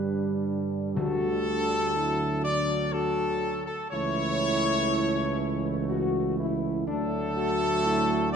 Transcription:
Already playing: G2 D3 G3 D4 B4
0.95 D2 D3 F#4 A4
1.95 F#3 E4
2.43 D4 D5
2.92 F#4 A4
3.66 A4
3.90 C#2 E3 A3 E4 C#5
5.89 F#4
6.39 E4
6.86 D2 F#3 A3 D4 A4
7.35 F#4
7.85 E4

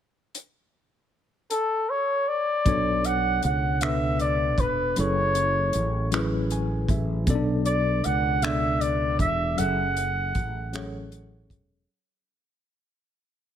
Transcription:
0.35 closed hi-hat
1.50 A4, closed hi-hat
1.90 C#5
2.28 D5
2.65 B1 B2 B3 D4 A4 C#5, kick, closed hi-hat
3.04 F#5, closed hi-hat
3.42 C#2 F#5, closed hi-hat
3.81 B2 B3 D4 A4 B4 E5, finger snap, closed hi-hat
4.19 D5, closed hi-hat
4.58 E1 B4, kick, closed hi-hat
4.96 F#1 F#3 C#4 E4 G#4 A4 C#5, closed hi-hat
5.35 closed hi-hat
5.73 A1, closed hi-hat
6.11 F#3 C#4 E4 G#4 B4, finger snap, closed hi-hat
6.50 G#5, closed hi-hat
6.88 A1 E5, kick, closed hi-hat
7.27 B1 B2 B3 C#4 A4 D5, kick, closed hi-hat
7.35 D4
7.65 D5, closed hi-hat
8.04 C#2 F#5, closed hi-hat
8.42 B2 B3 D4 A4 D5 E5, finger snap, closed hi-hat
8.81 D5, closed hi-hat
9.19 E1 E5, kick, closed hi-hat
9.57 F#1 F#3 C#4 G#4 A4 E5 F#5, closed hi-hat
9.96 closed hi-hat
10.35 A1, kick, closed hi-hat
10.73 F#3 C#4 G#4 A4 C#5, finger snap, closed hi-hat
11.12 closed hi-hat
11.50 E1, kick, closed hi-hat

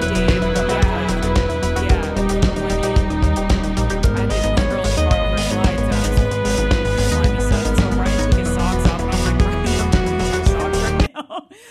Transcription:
Already playing: F#3 B3 E4
0.02 E1 F#3 B4, closed hi-hat
0.15 E1 F#4, closed hi-hat
0.28 E1 F#3, kick, snare, closed hi-hat
0.42 E1 E4, closed hi-hat
0.55 E1 F#3, closed hi-hat
0.69 B1 F#4, closed hi-hat
0.82 E1 F#3 G#4, kick, closed hi-hat
0.96 E1 E4
1.09 E1 F#3 B4, closed hi-hat
1.22 E1 F#4, closed hi-hat
1.36 E1 F#3, kick, snare, closed hi-hat
1.49 E1 E4, closed hi-hat
1.62 E1 F#3, closed hi-hat
1.76 E1 F#4, closed hi-hat
1.89 D#1 G3 D#4 A#4, kick, closed hi-hat
2.03 D#1 D#4, closed hi-hat
2.16 D#1 G3 G4, closed hi-hat
2.29 D#1 G4, closed hi-hat
2.42 D#1 G3 G4, kick, snare, closed hi-hat
2.56 D#1 D#4, closed hi-hat
2.70 D#1 G3, closed hi-hat
2.83 A#1 G4, closed hi-hat
2.96 D#1 G3, kick, closed hi-hat
3.10 D#1 D#4, closed hi-hat
3.23 D#2 G3, kick, closed hi-hat
3.36 D#1 G4, closed hi-hat
3.50 D#1 G3, kick, snare, closed hi-hat
3.64 D#1 D#4, closed hi-hat
3.77 A#1 G3, closed hi-hat
3.90 D#1 G4, closed hi-hat
4.03 G#1 G#3 B3 A#4, kick, closed hi-hat
4.17 G#1 B3, closed hi-hat
4.30 G#1 G#3 D#5, open hi-hat
4.44 G#1 D#4, closed hi-hat
4.57 G#1 G#3 C#5, kick, snare, closed hi-hat
4.70 G#1 B3, closed hi-hat
4.84 G#1 G#3, open hi-hat
4.97 D#2 D#4 D#5, closed hi-hat
5.11 G#1 G#3 D#5, kick, closed hi-hat
5.24 G#1 B3
5.37 G#1 G#3, open hi-hat
5.50 G#1 D#4 C#5, closed hi-hat
5.64 G#1 G#3, kick, snare, closed hi-hat
5.78 G#1 B3, closed hi-hat
5.91 G#1 G#3 B4, open hi-hat
6.04 G#1 D#4, closed hi-hat
6.17 G#1 G#3, kick, closed hi-hat
6.31 G#1 B3, closed hi-hat
6.45 G#1 G#3, open hi-hat
6.58 G#1 D#4, closed hi-hat
6.71 G#1 G#3, kick, snare, closed hi-hat
6.85 G#1 B3, open hi-hat
6.97 G#1 G#3, open hi-hat
7.12 D#2 D#4, closed hi-hat
7.24 G#1 G#3, kick, closed hi-hat
7.38 G#1 B3
7.51 G#1 G#3 A#4, kick, open hi-hat
7.65 G#1 D#4, closed hi-hat
7.78 G#1 G#3, kick, snare, closed hi-hat
7.91 G#1 B3, closed hi-hat
8.05 G#1 G#3 C#5, open hi-hat
8.19 G#1 D#4, closed hi-hat
8.32 E1 E3 F#3 B4, kick, closed hi-hat
8.45 E1 E4, closed hi-hat
8.59 E1 F#3 B4, open hi-hat
8.72 E1 F#4, closed hi-hat
8.85 F#3, kick, snare, closed hi-hat
8.99 E1 E4, closed hi-hat
9.12 E1 F#3, open hi-hat
9.26 B1 F#4, closed hi-hat
9.39 E1 F#3 G#4, kick, closed hi-hat
9.53 E1 E4
9.66 E1 F#3 F#4, open hi-hat
9.79 E1 F#4, closed hi-hat
9.92 E1 F#3 F#4, kick, snare, closed hi-hat
10.06 E1 E4, closed hi-hat
10.19 E1 F#3, open hi-hat
10.33 E1 F#4, closed hi-hat
10.46 D#1 D#3 G3 A#3 G4, kick, closed hi-hat
10.60 D#1 D#4, closed hi-hat
10.73 D#1 G3, open hi-hat
10.86 D#1 G4, closed hi-hat
11.00 D#1 G3 G#4, kick, snare, closed hi-hat

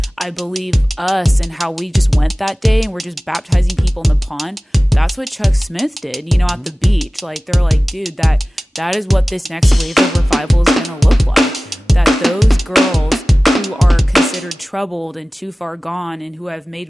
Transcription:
0.04 closed hi-hat
0.21 closed hi-hat
0.38 closed hi-hat
0.56 closed hi-hat
0.73 kick, closed hi-hat
0.91 closed hi-hat
1.08 closed hi-hat
1.26 kick, closed hi-hat
1.43 closed hi-hat
1.61 closed hi-hat
1.78 closed hi-hat
1.95 kick, closed hi-hat
2.13 kick, closed hi-hat
2.30 closed hi-hat
2.48 closed hi-hat
2.65 kick, closed hi-hat
2.83 closed hi-hat
3.00 closed hi-hat
3.17 closed hi-hat
3.35 closed hi-hat
3.52 kick, closed hi-hat
3.70 closed hi-hat
3.79 kick
3.87 closed hi-hat
4.05 kick, closed hi-hat
4.22 closed hi-hat
4.40 closed hi-hat
4.57 closed hi-hat
4.74 kick, closed hi-hat
4.92 kick, closed hi-hat
5.09 closed hi-hat
5.27 closed hi-hat
5.44 kick, closed hi-hat
5.62 closed hi-hat
5.79 closed hi-hat
5.97 closed hi-hat
6.14 closed hi-hat
6.31 kick, closed hi-hat
6.49 closed hi-hat
6.66 closed hi-hat
6.84 kick, closed hi-hat
7.01 closed hi-hat
7.19 closed hi-hat
7.36 closed hi-hat
7.53 kick, closed hi-hat
7.71 kick, closed hi-hat
7.88 closed hi-hat
8.06 closed hi-hat
8.23 kick, closed hi-hat
8.41 closed hi-hat
8.58 closed hi-hat
8.76 closed hi-hat
8.93 closed hi-hat
9.11 kick, closed hi-hat
9.28 closed hi-hat
9.45 closed hi-hat
9.63 kick, closed hi-hat, crash
9.72 snare
9.80 closed hi-hat
9.98 snare, closed hi-hat
10.15 kick, closed hi-hat
10.33 snare, closed hi-hat
10.50 kick, closed hi-hat
10.68 snare, closed hi-hat
10.76 snare
10.85 closed hi-hat
11.02 kick, closed hi-hat
11.11 snare
11.20 kick, closed hi-hat
11.37 snare, closed hi-hat
11.55 open hi-hat
11.72 closed hi-hat
11.90 kick, closed hi-hat
12.07 snare, closed hi-hat
12.24 snare, closed hi-hat
12.42 kick, closed hi-hat
12.51 snare
12.59 closed hi-hat
12.77 snare, closed hi-hat
12.94 kick, closed hi-hat
13.12 snare, closed hi-hat
13.29 kick, closed hi-hat
13.47 snare, closed hi-hat
13.55 snare
13.64 closed hi-hat
13.81 kick, closed hi-hat
13.90 snare
13.99 kick, closed hi-hat
14.16 snare, closed hi-hat
14.34 open hi-hat
14.51 closed hi-hat

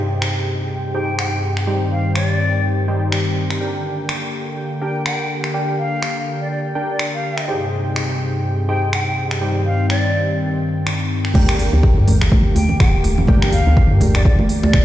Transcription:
Already playing: G2 C3 D#4 G4 G#4 C5 G5
0.22 finger snap
0.95 D#4 G4 G#4 C5 G5
1.19 G5, finger snap
1.57 finger snap
1.67 D#3 G3 C4 D#4 G4 C5 G5
1.91 F5
2.16 D5, finger snap
2.88 G3 D#4 G4 C5 G5
3.12 finger snap
3.50 finger snap
3.61 D3 A#3 D4 G4 A#4 G5
4.09 finger snap
4.82 D4 G4 A#4 G5
5.06 G5, finger snap
5.44 finger snap
5.54 D4 G4 A#4 G5
5.79 F5
6.03 finger snap
6.41 D5
6.51 D5
6.75 D4 G4 A#4 G5
6.90 D5
6.99 finger snap
7.14 F5
7.38 finger snap
7.48 G2 C3 D#4 G4 G#4 C5 G5
7.96 finger snap
8.69 D#4 G4 G#4 C5 G5
8.93 G5, finger snap
9.31 finger snap
9.41 D#3 G3 C4 D#4 G4 C5 G5
9.66 F5
9.90 D5, finger snap
10.87 finger snap
11.25 finger snap
11.34 G1 D3 A#3 D4 G4 A#4 G5, kick, crash, high conga, djembe tone
11.49 finger snap
11.59 open hi-hat, djembe tone
11.73 D2
11.83 kick, djembe tone
11.97 G2
12.07 G1, open hi-hat, high conga, djembe tone, low conga
12.21 finger snap, djembe slap
12.32 G1, kick, high conga, djembe tone
12.46 F1
12.55 G5, open hi-hat, djembe slap, high conga, djembe tone
12.69 low conga
12.80 D1 G5, finger snap, kick, djembe tone
13.04 open hi-hat, djembe slap, djembe tone, high conga
13.18 low conga
13.27 G1 D4 G4 A#4 G5, kick, high conga, djembe tone
13.42 finger snap
13.52 F5, open hi-hat, djembe tone
13.67 D2
13.77 kick, djembe tone
13.91 G2
14.00 G1, open hi-hat, djembe tone, high conga, low conga
14.15 D5, finger snap, djembe slap
14.25 G1 D5, kick, djembe tone
14.39 F1, high conga, low conga
14.49 open hi-hat, djembe tone
14.63 D5, djembe slap, high conga
14.73 D1, finger snap, kick, djembe tone

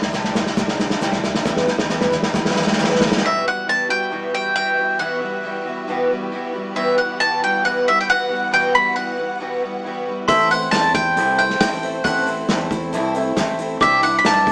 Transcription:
Already playing: G3 D4 E4 D5 G5 C6
0.02 snare, floor tom
0.13 C2 C3 E3 G3 D4 E4, snare, shaker
0.24 snare, floor tom
0.35 C2 G3 D4 E4, snare, floor tom, mid tom, shaker
0.46 snare, shaker
0.57 C2 E3 G3 D4 E4, kick, snare, floor tom, mid tom, shaker
0.68 snare, shaker
0.79 G3 D4 E4, snare, floor tom, shaker
0.90 snare, shaker
1.01 C2 C3 E3 G3 D4 E4, snare, shaker
1.12 snare, floor tom, shaker
1.24 G3 D4 E4, snare, floor tom, shaker
1.35 snare
1.45 E2 B2 E3 G3 B3 E4 B4 B5, kick, snare, floor tom, shaker
1.57 snare, floor tom, shaker
1.67 E3 G3 B3 E4, snare, shaker
1.79 snare, floor tom, shaker
1.89 E2 B2 E3 G3 B3 E4, snare, shaker
2.01 snare, floor tom, mid tom, shaker
2.11 E2 E3 G3 B3 E4, snare, floor tom, mid tom, shaker
2.23 snare, shaker
2.34 E2 E3 G3 B3 E4, kick, snare, floor tom, mid tom, shaker
2.45 snare
2.50 snare
2.56 E3 G3 B3 E4, snare, shaker
2.62 snare
2.67 snare
2.73 snare
2.78 E2 B2 E3 G3 B3 E4, snare, shaker
2.84 snare
2.90 snare, shaker
2.95 snare
2.99 E3 G3 B3 E4, kick, snare, floor tom, mid tom, shaker
3.06 snare
3.12 snare
3.17 snare
3.22 E2 B2 E3 G3 B3 E4 F#4 G4 B4 E5
3.44 E3 G3 B3 F#4 F#5
3.67 E3 G3 B3 F#4 A5
3.89 E3 G3 B3 F#4 G5
4.11 E2 B2 E3 G3 B3 F#4
4.33 E3 G3 B3 F#4 G5
4.55 E3 G3 B3 F#4 G5
4.77 E3 G3 B3 F#4
4.99 E2 B2 E3 G3 B3 F#4 F#5
5.21 E3 G3 B3 F#4
5.43 E3 G3 B3 F#4
5.66 E3 G3 B3 F#4
5.88 E2 B2 E3 G3 B3 F#4
6.10 E3 G3 B3 F#4
6.32 E3 G3 B3 F#4
6.53 E3 G3 B3 F#4
6.75 E2 B2 E3 G3 B3 F#4 E5 F#5
6.97 E3 G3 B3 F#4 F#5
7.20 E3 G3 B3 F#4 A5
7.42 E3 G3 B3 F#4 G5
7.64 E2 B2 E3 G3 B3 F#4 F#5
7.86 E3 G3 B3 F#4 E5
8.01 G5
8.08 E3 G3 B3 F#4 F#5
8.29 E3 G3 B3 F#4
8.51 E2 B2 E3 G3 B3 F#4 G5
8.73 E3 G3 B3 F#4 B5
8.96 E3 G3 B3 F#4 F#5
9.18 E3 G3 B3 F#4
9.40 E2 B2 E3 G3 B3 F#4
9.62 E3 G3 B3 F#4
9.84 E3 G3 B3 F#4
10.06 E3 G3 B3 F#4
10.28 A1 A2 E3 A3 C4 E4 A4 C5 E5 C6, kick, open hi-hat, shaker
10.50 A3 C4 E4 C5 E5 F#5, open hi-hat, shaker
10.71 E2 E3 A3 C4 E4 C5 D5 A5, snare, open hi-hat, shaker
10.94 A3 C4 E4 C5 E5 G5, kick, open hi-hat, shaker
11.17 C2 A2 E3 A3 C4 E4 C5 F#5, open hi-hat, shaker
11.38 A3 C4 E4 C5 E5 G5, open hi-hat, shaker
11.50 snare
11.60 A1 E3 A3 C4 E4 C5 E5 G5, kick, snare, open hi-hat, shaker
11.83 A3 C4 E4 C5 E5, open hi-hat
12.04 A1 A2 E3 A3 C4 E4 C5 E5 F#5, kick, open hi-hat, shaker
12.26 A3 C4 E4 C5 E5, open hi-hat, shaker
12.49 E2 E3 A3 C4 E4 C5 E5, snare, open hi-hat, shaker
12.70 A3 C4 E4 C5 E5, kick, open hi-hat, shaker
12.93 C2 A2 E3 A3 C4 E4 C5 E5, open hi-hat, shaker
13.15 A3 C4 E4 C5 E5, open hi-hat, shaker
13.37 A1 E3 A3 C4 E4 C5 E5, kick, snare, open hi-hat, shaker
13.58 A3 C4 E4 C5 G5, open hi-hat, shaker
13.80 C2 C3 E3 G3 C4 D4 E4 G4 C5 D5 E5 D6, kick, open hi-hat, shaker
14.02 G3 D4 E4 C5 E5 F#5, open hi-hat, shaker
14.19 B5
14.24 G2 E3 G3 D4 E4 C5 E5 A5, snare, open hi-hat, shaker
14.46 G3 D4 E4 C5, kick, open hi-hat, shaker

